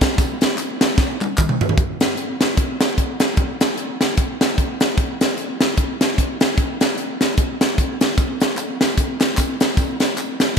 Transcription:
0.01 kick loud
0.01 snare loud
0.01 closed hi-hat medium
0.01 tambourine medium
0.18 kick loud
0.18 closed hi-hat medium
0.18 tambourine medium
0.41 snare loud
0.41 closed hi-hat medium
0.41 tambourine medium
0.58 clap medium
0.58 closed hi-hat medium
0.58 tambourine medium
0.81 snare loud
0.81 closed hi-hat medium
0.81 tambourine medium
0.98 kick loud
0.98 snare medium
0.98 tambourine medium
1.21 clap medium
1.21 high tom medium
1.21 tambourine medium
1.38 kick medium
1.38 clap loud
1.38 mid tom medium
1.38 tambourine loud
1.49 mid tom medium
1.61 floor tom loud
1.61 tambourine medium
1.69 floor tom loud
1.77 kick loud
1.77 closed hi-hat medium
2.01 snare loud
2.01 closed hi-hat medium
2.17 closed hi-hat medium
2.41 snare loud
2.41 closed hi-hat medium
2.57 kick loud
2.57 closed hi-hat medium
2.80 snare medium
2.80 closed hi-hat medium
2.98 kick medium
2.98 closed hi-hat medium
3.20 snare loud
3.20 closed hi-hat medium
3.37 kick loud
3.37 closed hi-hat medium
3.61 snare loud
3.61 closed hi-hat medium
3.77 closed hi-hat medium
4.01 snare medium
4.01 closed hi-hat medium
4.17 kick medium
4.17 closed hi-hat medium
4.41 snare loud
4.41 closed hi-hat medium
4.58 kick medium
4.58 closed hi-hat medium
4.80 snare loud
4.80 closed hi-hat medium
4.98 kick loud
4.98 closed hi-hat medium
5.21 snare loud
5.21 closed hi-hat medium
5.38 closed hi-hat medium
5.61 snare loud
5.61 closed hi-hat medium
5.77 kick medium
5.77 closed hi-hat medium
6.01 snare loud
6.01 closed hi-hat medium
6.18 kick medium
6.18 closed hi-hat medium
6.41 snare loud
6.41 closed hi-hat medium
6.58 kick medium
6.58 closed hi-hat medium
6.81 snare loud
6.81 closed hi-hat medium
6.98 closed hi-hat medium
7.21 snare medium
7.21 closed hi-hat medium
7.37 kick loud
7.37 closed hi-hat medium
7.61 snare loud
7.61 closed hi-hat medium
7.78 kick medium
7.78 closed hi-hat medium
8.01 snare loud
8.01 closed hi-hat medium
8.18 kick loud
8.18 closed hi-hat medium
8.18 tambourine medium
8.40 snare loud
8.40 closed hi-hat medium
8.40 tambourine medium
8.57 clap medium
8.57 closed hi-hat medium
8.57 tambourine medium
8.81 snare loud
8.81 closed hi-hat medium
8.81 tambourine medium
8.97 kick medium
8.97 closed hi-hat medium
8.97 tambourine medium
9.21 snare loud
9.21 clap medium
9.21 closed hi-hat medium
9.21 tambourine medium
9.37 kick medium
9.37 clap loud
9.37 closed hi-hat medium
9.37 tambourine loud
9.60 snare loud
9.60 closed hi-hat medium
9.60 tambourine medium
9.77 kick loud
9.77 closed hi-hat medium
9.77 tambourine medium
10.00 snare medium
10.00 closed hi-hat medium
10.00 tambourine medium
10.17 clap medium
10.17 closed hi-hat medium
10.17 tambourine medium
10.40 snare loud
10.40 closed hi-hat medium
10.40 tambourine medium

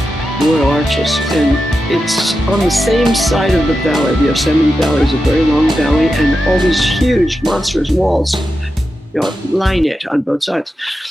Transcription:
0.00 0.17 E1 medium
0.00 0.83 E2 medium
0.00 0.84 B2 medium
0.00 0.84 E3 medium
0.00 0.84 G3 loud
0.00 0.84 B3 medium
0.00 0.84 G4 loud
0.19 0.58 B1 medium
0.19 0.40 B5 loud
0.40 0.63 A#5 medium
0.40 snare loud
0.40 closed hi-hat medium
0.63 0.83 C2 medium
0.63 0.85 A5 medium
0.63 kick medium
0.84 1.43 D2 loud
0.84 1.72 D3 medium
0.84 1.71 A3 loud
0.84 1.72 D4 loud
0.84 1.73 F#4 medium
0.84 1.07 E5 medium
0.84 closed hi-hat medium
1.06 1.28 D5 medium
1.20 snare soft
1.29 1.51 E5 medium
1.29 snare loud
1.29 closed hi-hat medium
1.51 1.71 A1 medium
1.51 1.73 D5 medium
1.51 kick medium
1.71 2.32 A1 medium
1.71 2.59 A2 medium
1.71 2.59 E3 medium
1.71 2.60 A3 medium
1.71 2.60 C4 medium
1.71 2.61 E4 medium
1.71 1.94 A4 medium
1.71 kick loud
1.71 closed hi-hat medium
1.93 2.16 E4 loud
2.17 snare loud
2.17 closed hi-hat medium
2.39 2.59 A1 medium
2.39 kick medium
2.51 snare soft
2.60 3.20 G1 loud
2.60 3.47 G2 medium
2.60 3.48 D3 medium
2.60 3.48 G3 loud
2.60 3.48 B3 loud
2.60 3.49 D4 loud
2.60 3.48 G4 loud
2.60 2.76 G5 loud
2.60 closed hi-hat medium
2.74 2.90 E5 medium
2.90 3.05 D5 medium
3.05 3.20 G5 loud
3.05 snare loud
3.05 closed hi-hat medium
3.19 3.34 E5 loud
3.27 3.37 G1 medium
3.27 kick medium
3.34 3.49 D5 medium
3.48 3.69 E1 loud
3.48 4.36 E2 medium
3.48 4.36 B2 loud
3.48 4.35 E3 medium
3.48 4.36 G3 loud
3.48 4.37 B3 medium
3.48 4.37 G4 loud
3.48 4.34 E5 loud
3.48 kick loud
3.48 closed hi-hat medium
3.72 4.11 B1 medium
3.94 snare loud
3.94 closed hi-hat medium
4.15 4.35 A1 medium
4.15 kick medium
4.35 5.23 D3 loud
4.35 5.23 A3 medium
4.35 5.24 D4 loud
4.35 5.24 F#4 loud
4.35 closed hi-hat medium
4.40 4.97 D2 loud
4.82 5.04 E5 loud
4.82 snare loud
4.82 closed hi-hat medium
5.03 5.25 B1 medium
5.03 5.68 A5 medium
5.03 kick medium
5.24 5.84 A1 loud
5.24 6.11 A2 medium
5.24 6.11 E3 medium
5.24 6.12 C4 loud
5.24 6.12 E4 medium
5.24 6.12 A4 loud
5.24 kick loud
5.24 closed hi-hat medium
5.69 5.91 A5 medium
5.69 snare loud
5.69 closed hi-hat medium
5.91 6.10 G1 medium
5.91 6.13 E5 medium
5.91 kick medium
6.12 6.71 G1 loud
6.12 7.00 G2 medium
6.12 7.00 D3 loud
6.12 7.00 G3 loud
6.12 7.00 B3 loud
6.12 7.01 D4 loud
6.12 7.01 G4 loud
6.12 6.33 D5 loud
6.12 closed hi-hat medium
6.34 6.99 D5 loud
6.58 snare medium
6.77 6.88 G1 medium
6.77 mid tom medium
6.90 floor tom medium
7.00 7.60 E1 medium
7.00 kick loud
7.00 closed hi-hat medium
7.45 snare loud
7.45 closed hi-hat medium
7.68 7.87 E1 medium
7.89 8.67 D2 medium
7.89 kick medium
7.89 closed hi-hat medium
8.32 snare loud
8.32 closed hi-hat medium
8.77 9.56 A1 medium
8.77 kick loud
8.77 closed hi-hat medium
9.22 snare loud
9.22 closed hi-hat medium
9.65 9.83 G1 medium
9.65 kick loud
9.65 closed hi-hat medium

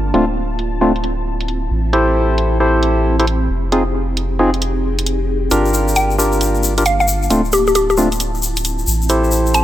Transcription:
0.00 0.12 G1 medium
0.00 0.12 A#3 medium
0.00 0.12 D4 medium
0.00 1.67 F4 medium
0.00 1.67 A5 medium
0.14 1.69 D1 medium
0.14 0.25 A3 medium
0.14 5.47 C4 medium
0.14 0.25 C4 medium
0.14 0.25 D4 medium
0.14 3.46 E4 medium
0.14 0.25 F4 medium
0.14 closed hi-hat medium
0.59 closed hi-hat medium
0.81 0.92 A3 medium
0.81 0.92 C4 medium
0.81 0.92 D4 medium
0.81 0.92 F4 loud
0.96 closed hi-hat soft
1.04 closed hi-hat medium
1.41 closed hi-hat medium
1.48 closed hi-hat medium
1.71 3.48 A1 medium
1.71 3.48 G4 medium
1.71 3.48 B5 medium
1.93 2.58 E4 medium
1.93 2.58 G4 medium
1.93 2.58 A4 medium
1.93 2.58 C5 medium
1.93 closed hi-hat medium
2.38 closed hi-hat medium
2.60 3.16 E4 medium
2.60 3.16 G4 medium
2.60 3.16 A4 medium
2.60 3.16 C5 medium
2.83 closed hi-hat medium
3.20 3.26 E4 medium
3.20 3.26 G4 medium
3.20 3.26 A4 medium
3.20 3.26 C5 medium
3.20 closed hi-hat medium
3.27 closed hi-hat medium
3.50 5.50 F1 medium
3.50 5.49 D#4 medium
3.50 5.49 G4 medium
3.50 5.49 G#4 medium
3.72 3.83 C4 medium
3.72 3.83 D#4 medium
3.72 3.83 F4 medium
3.72 3.83 G#4 loud
3.72 closed hi-hat medium
4.17 closed hi-hat medium
4.39 4.50 C4 medium
4.39 4.50 D#4 medium
4.39 4.50 F4 medium
4.39 4.50 G#4 loud
4.54 closed hi-hat soft
4.62 closed hi-hat medium
4.99 closed hi-hat medium
5.06 closed hi-hat medium
5.51 7.29 G1 medium
5.51 7.29 A#3 medium
5.51 6.17 D4 medium
5.51 7.29 D4 medium
5.51 6.17 F4 medium
5.51 8.84 F4 medium
5.51 6.17 G4 medium
5.51 6.17 A#4 medium
5.51 8.84 A5 medium
5.51 closed hi-hat medium
5.51 shaker medium
5.66 shaker soft
5.74 shaker medium
5.88 shaker soft
5.96 6.10 G5 medium
5.96 closed hi-hat medium
5.96 shaker medium
6.11 shaker soft
6.18 6.74 D4 medium
6.18 6.74 F4 medium
6.18 6.74 G4 medium
6.18 6.74 A#4 medium
6.18 shaker medium
6.32 shaker soft
6.41 closed hi-hat medium
6.41 shaker medium
6.55 shaker soft
6.63 shaker medium
6.78 6.84 D4 medium
6.78 6.84 F4 medium
6.78 6.84 G4 medium
6.78 6.84 A#4 medium
6.78 closed hi-hat medium
6.78 shaker soft
6.86 6.95 F5 medium
6.86 closed hi-hat medium
6.86 shaker medium
7.00 7.05 F5 medium
7.00 shaker soft
7.08 shaker medium
7.23 shaker soft
7.30 8.86 D1 medium
7.30 7.41 A3 medium
7.30 7.41 C4 medium
7.30 9.63 C4 medium
7.30 7.41 D4 medium
7.30 9.63 E4 medium
7.30 7.41 F4 loud
7.30 closed hi-hat medium
7.30 shaker medium
7.45 shaker soft
7.52 7.62 G4 medium
7.52 shaker medium
7.67 7.72 G4 medium
7.67 shaker soft
7.75 7.85 G4 medium
7.75 closed hi-hat medium
7.75 shaker soft
7.90 7.95 G4 medium
7.90 shaker soft
7.97 8.09 A3 medium
7.97 8.09 C4 medium
7.97 8.09 D4 medium
7.97 8.09 F4 loud
7.97 shaker medium
8.12 closed hi-hat soft
8.12 shaker soft
8.20 closed hi-hat medium
8.20 shaker medium
8.35 shaker soft
8.42 shaker medium
8.56 closed hi-hat medium
8.56 shaker soft
8.65 closed hi-hat medium
8.65 shaker medium
8.79 shaker soft
8.87 9.63 A1 medium
8.87 9.63 G5 medium
8.87 9.63 B5 medium
8.87 shaker medium
9.02 shaker soft
9.09 9.63 E4 medium
9.09 9.63 G4 medium
9.09 9.63 A4 medium
9.09 9.63 C5 medium
9.09 closed hi-hat medium
9.09 shaker soft
9.24 shaker soft
9.31 shaker medium
9.47 shaker soft
9.54 9.63 A5 medium
9.54 closed hi-hat medium
9.54 shaker soft

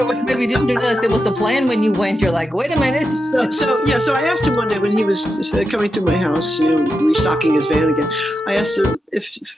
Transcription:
0.00 0.28 D4 medium
0.00 0.54 F4 medium
0.26 0.53 G4 medium
0.26 riq soft
0.26 darbuka tek medium
0.26 frame drum medium
0.53 0.82 G4 loud
0.53 1.08 G4 medium
0.53 riq medium
0.53 darbuka dum medium
0.53 frame drum medium
0.80 1.08 A4 medium
0.80 darbuka ka soft
1.08 1.35 G4 loud
1.08 1.67 G4 medium
1.08 riq medium
1.08 darbuka dum medium
1.08 frame drum loud
1.36 1.65 F4 medium
1.36 riq soft
1.36 darbuka tek medium
1.36 frame drum medium
1.63 2.47 D4 medium
1.63 2.45 D4 medium
1.63 darbuka ka soft
1.67 riq soft
1.94 riq soft
1.94 darbuka tek medium
1.94 frame drum medium
2.22 riq medium
2.22 frame drum medium
2.22 darbuka dum medium
2.49 darbuka ka soft
2.69 2.75 F4 medium
2.75 3.60 D#4 medium
2.75 3.55 D#4 medium
2.75 riq medium
2.75 darbuka dum loud
2.75 frame drum medium
3.04 riq soft
3.04 darbuka tek medium
3.04 frame drum medium
3.32 riq soft
3.32 darbuka ka soft
3.58 3.86 A4 medium
3.58 3.85 A4 medium
3.58 riq soft
3.58 darbuka tek medium
3.58 frame drum medium
3.86 4.14 A4 medium
3.86 4.18 A4 loud
3.86 riq medium
3.86 darbuka dum medium
3.86 frame drum medium
4.14 4.43 A#4 medium
4.14 4.46 A#4 loud
4.14 darbuka ka soft
4.40 4.70 A4 medium
4.40 riq medium
4.40 darbuka dum medium
4.40 frame drum medium
4.45 4.74 A4 loud
4.69 4.83 G4 medium
4.69 4.76 G4 medium
4.69 riq soft
4.69 darbuka tek medium
4.69 frame drum medium
4.75 4.88 F4 medium
4.84 4.98 G4 medium
4.84 5.01 G4 medium
4.99 5.77 D#4 medium
4.99 5.81 D#4 medium
4.99 riq soft
5.23 riq soft
5.23 darbuka tek medium
5.23 frame drum medium
5.51 riq medium
5.51 darbuka tek medium
5.51 frame drum medium
5.65 riq medium
5.65 darbuka ka medium
5.78 riq medium
5.78 darbuka tek medium
5.93 riq medium
5.93 darbuka ka medium
6.02 6.12 G4 medium
6.07 6.60 F4 medium
6.07 6.91 F4 medium
6.07 riq medium
6.07 darbuka dum medium
6.07 frame drum medium
6.35 riq soft
6.35 darbuka tek medium
6.35 frame drum medium
6.61 6.67 F4 medium
6.61 riq soft
6.68 6.76 F4 medium
6.77 6.85 F4 medium
6.86 6.91 F4 medium
6.86 7.15 G4 medium
6.86 riq soft
6.86 darbuka tek medium
6.92 6.98 F4 medium
6.92 frame drum medium
6.99 7.08 F4 medium
7.15 7.42 A4 medium
7.15 7.45 A4 loud
7.15 riq medium
7.15 frame drum loud
7.19 darbuka dum medium
7.43 7.49 G4 medium
7.43 7.74 G4 medium
7.50 7.58 A4 medium
7.60 7.72 G4 medium
7.72 8.83 A4 medium
7.72 8.54 A4 medium
7.72 riq medium
7.72 darbuka dum medium
7.72 frame drum loud
8.02 riq soft
8.02 darbuka tek medium
8.02 frame drum medium
8.30 riq soft
8.30 darbuka ka soft
8.54 8.81 A#4 medium
8.54 riq soft
8.54 darbuka tek medium
8.54 frame drum medium
8.79 8.95 A4 loud
8.84 8.95 A4 medium
8.84 riq medium
8.84 frame drum loud
8.84 darbuka dum medium

